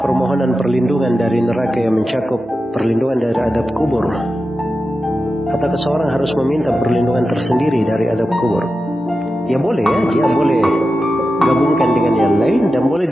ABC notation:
X:1
M:4/4
L:1/16
Q:1/4=74
K:A
V:1 name="Grand piano"
g8 =g2 e2 g3 z | [K:Dm] a2 f2 g2 a2 g2 f2 e3 z | f4 a4 b4 f3 z | ^c'2 a2 c'2 d'2 c'2 a2 g3 z |]
V:2 name="Grand piano"
F,,4 [CFA]4 A,,4 [C=GA]4 | [K:Dm] D,, A,, D, F, A, D, A, D, A,, A D, F, A, D, A, D, | B,, F, A, D F A, F A, F, d A, D F A, F A, | A,, E, ^C E G C G C E, e C E G C G C |]